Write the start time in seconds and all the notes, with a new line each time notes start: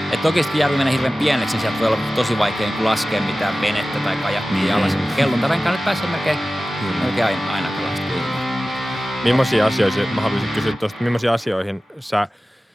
0.10 G2 D3 G3
0.38 G2 D3 G3
0.68 G2 D3 G3
0.98 D2 A2 D3
1.28 D2 A2 D3
1.58 D2 A2 D3
1.87 D2 A2 D3
2.18 D2 A2 D3
2.46 D2 A2 D3
2.78 D2 A2 D3
3.07 D2 A2 D3
3.36 D2 A2 D3
3.64 D2 A2 D3
3.93 D2 A2 D3
4.23 D2 A2 D3
4.53 D2 A2 D3
4.83 D2 A2 D3
5.12 D2 A2 D3
5.41 D2 A2 D3
5.70 G2 D3 G3
6.00 G2 D3 G3
6.29 G2 D3 G3
6.58 G2 D3 G3
6.90 G2 D3 G3
7.18 G2 D3 G3
7.48 G2 D3 G3
7.78 G2 D3 G3
8.09 C3 G3 C4
8.38 C3 G3 C4
8.66 C3 G3 C4
8.95 C3 G3 C4
9.25 C3 G3 C4
9.54 C3 G3 C4
9.84 C3 G3 C4
10.12 C3 G3 C4
10.44 D2 A2 D3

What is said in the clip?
Et toki kun järvi menee hirveän pieneksi, niin sieltä voi olla tosi vaikea niin laskea mitään venettä tai kajakkia Niin. alas. Mutta kelluntarenkaan nyt pääsee melkein, Kyllä. melkein aina, aina kalaan sit kuitenkin. Millaisia asioita, mä haluaisin kysyä tuosta, millaisiin asioihin sä